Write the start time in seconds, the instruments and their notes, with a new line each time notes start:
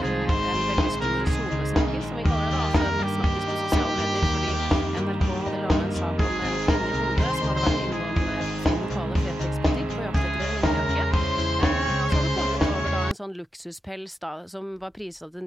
Already playing: clean electric guitar G#2 D#4, overdriven electric guitar D#3 G#3 C4 D#4 G#4, transistor combo organ G#3 C4 D#4 G#4
0.03 fingered electric bass C2, clean electric guitar G#3, trumpet G#4, hi-hat pedal, open hi-hat
0.27 fingered electric bass G#1, overdriven electric guitar G#2 D#3 G#3 C4 D#4 G#4, trumpet C5, kick, hi-hat pedal, open hi-hat
0.53 fingered electric bass G#1, clean electric guitar C4, hi-hat pedal, open hi-hat
0.78 fingered electric bass A#1, overdriven electric guitar G#3 C4 D#4 G#4, kick, snare, hi-hat pedal, open hi-hat
1.00 fingered electric bass C2, overdriven electric guitar C4 D#4 G#4, trumpet A#4, hi-hat pedal, open hi-hat
1.05 overdriven electric guitar G#3
1.24 overdriven electric guitar G#2 D#3 G#3 D#4, trumpet G#4, kick, hi-hat pedal, open hi-hat
1.29 overdriven electric guitar C4 G#4
1.51 fingered electric bass C#2, clean electric guitar D#4, hi-hat pedal, open hi-hat
1.76 fingered electric bass C2, overdriven electric guitar G#3 C4 D#4 G#4, clean electric guitar A#3, kick, snare, hi-hat pedal, open hi-hat
1.88 clean electric guitar C4
2.00 fingered electric bass A#1, clean electric guitar G#3, hi-hat pedal, open hi-hat
2.24 fingered electric bass D#2, overdriven electric guitar D#3 G3 A#3 D#4 G4, transistor combo organ G3 A#3 D#4 G4, trumpet G4, kick, hi-hat pedal, open hi-hat
2.49 fingered electric bass D#2, clean electric guitar G#3, hi-hat pedal, open hi-hat
2.62 clean electric guitar A#3
2.74 fingered electric bass F2, overdriven electric guitar G3 A#3 D#4 G4, trumpet A#4, kick, snare, hi-hat pedal, open hi-hat
2.99 fingered electric bass G2, overdriven electric guitar A#3 D#4 G4, trumpet G4, hi-hat pedal, open hi-hat
3.24 overdriven electric guitar D#3 G3 A#3 D#4 G4, kick, hi-hat pedal, open hi-hat
3.48 clean electric guitar D#4, hi-hat pedal, open hi-hat
3.71 fingered electric bass G#2, overdriven electric guitar G3 A#3 D#4 G4, kick, snare, hi-hat pedal, open hi-hat
3.97 fingered electric bass G2, clean electric guitar G3, hi-hat pedal, open hi-hat
4.22 fingered electric bass D#2, overdriven electric guitar D#3 G3 A#3 D#4 G4, kick, hi-hat pedal, open hi-hat
4.47 fingered electric bass D#2, clean electric guitar G#3, hi-hat pedal, open hi-hat
4.59 clean electric guitar A#3
4.70 fingered electric bass F2, overdriven electric guitar G3 A#3 D#4 G4, kick, snare, hi-hat pedal, open hi-hat
4.96 fingered electric bass G2, overdriven electric guitar A#3 D#4 G4, hi-hat pedal, open hi-hat
5.20 overdriven electric guitar D#3 G3 A#3 D#4 G4, kick, hi-hat pedal, open hi-hat
5.46 fingered electric bass G#2, clean electric guitar D#4, hi-hat pedal, open hi-hat
5.69 fingered electric bass G2, overdriven electric guitar G3 A#3 D#4 G4, kick, snare, hi-hat pedal, open hi-hat
5.94 fingered electric bass F2, clean electric guitar G3, hi-hat pedal, open hi-hat
6.18 fingered electric bass G#1, overdriven electric guitar G#2 D#3 G#3 C4 D#4 G#4, transistor combo organ G#3 C4 D#4 G#4, trumpet G#4, violin section G#5, kick, hi-hat pedal, open hi-hat
6.43 fingered electric bass G#1, clean electric guitar C4, hi-hat pedal, open hi-hat
6.67 fingered electric bass A#1, overdriven electric guitar G#3 C4 D#4 G#4, trumpet A#4, violin section A#5, kick, snare, hi-hat pedal, open hi-hat
6.92 fingered electric bass C2, overdriven electric guitar G#3 C4 D#4 G#4, hi-hat pedal, open hi-hat
7.17 overdriven electric guitar G#2 D#3 G#3 C4 D#4 G#4, trumpet C5, violin section C6, kick, hi-hat pedal, open hi-hat
7.42 fingered electric bass C#2, clean electric guitar D#4, hi-hat pedal, open hi-hat
7.54 trumpet C5, violin section C6
7.66 fingered electric bass C2, overdriven electric guitar G#3 C4 D#4 G#4, clean electric guitar A#3, kick, snare, hi-hat pedal, open hi-hat
7.78 clean electric guitar C4
7.91 fingered electric bass A#1, overdriven electric guitar G#3 C4 D#4 G#4, trumpet G#4, violin section G#5, hi-hat pedal, open hi-hat
8.16 fingered electric bass G#1, overdriven electric guitar G#2 D#3 G#3 C4 D#4 G#4, kick, hi-hat pedal, open hi-hat
8.40 fingered electric bass G#1, clean electric guitar C4, hi-hat pedal, open hi-hat
8.65 fingered electric bass A#1, overdriven electric guitar G#3 C4 D#4 G#4, kick, snare, hi-hat pedal, open hi-hat
8.90 fingered electric bass C2, overdriven electric guitar G#3 C4 D#4 G#4, hi-hat pedal, open hi-hat
9.15 overdriven electric guitar G#2 D#3 G#3 C4 D#4 G#4, kick, hi-hat pedal, open hi-hat
9.40 fingered electric bass C#2, clean electric guitar D#4, hi-hat pedal, open hi-hat
9.64 fingered electric bass C2, overdriven electric guitar G#3 C4 D#4 G#4, transistor combo organ D#5, kick, snare, hi-hat pedal, open hi-hat
9.89 fingered electric bass A#1, overdriven electric guitar G#3 C4 D#4 G#4, hi-hat pedal, open hi-hat
10.14 fingered electric bass C#2, overdriven electric guitar C#3 G#3 C#4 E4 G#4, transistor combo organ G#3 C#4 E4 G#4, trumpet G#4, violin section G#5, kick, hi-hat pedal, open hi-hat
10.39 fingered electric bass C#2, clean electric guitar C#4, hi-hat pedal, open hi-hat
10.62 fingered electric bass D#2, overdriven electric guitar G#3 C#4 E4 G#4, trumpet A#4, violin section A#5, kick, snare, hi-hat pedal, open hi-hat
10.88 fingered electric bass E2, overdriven electric guitar C#4 E4 G#4, hi-hat pedal, open hi-hat
11.12 overdriven electric guitar C#3 G#3 C#4 E4 G#4, trumpet C5, violin section C6, kick, hi-hat pedal, open hi-hat
11.38 fingered electric bass E2, clean electric guitar E4, hi-hat pedal, open hi-hat
11.61 fingered electric bass D#2, overdriven electric guitar G#3 C#4 E4, trumpet C#5, violin section C#6, kick, snare, hi-hat pedal, open hi-hat
11.65 overdriven electric guitar G#4
11.87 fingered electric bass C#2, clean electric guitar G#3, overdriven electric guitar E4 G#4, hi-hat pedal, open hi-hat
11.91 overdriven electric guitar C#4
12.09 fingered electric bass C#2, overdriven electric guitar C#3 G#3 C#4 E4, trumpet C5, violin section C6, kick, hi-hat pedal, open hi-hat
12.14 overdriven electric guitar G#4
12.35 fingered electric bass C#2, clean electric guitar C#4, hi-hat pedal, open hi-hat
12.58 fingered electric bass D#2, overdriven electric guitar G#3, trumpet C#5, violin section C#6, kick, snare, hi-hat pedal, open hi-hat
12.63 overdriven electric guitar C#4 E4 G#4
12.85 fingered electric bass E2, overdriven electric guitar C#4 E4 G#4, hi-hat pedal, open hi-hat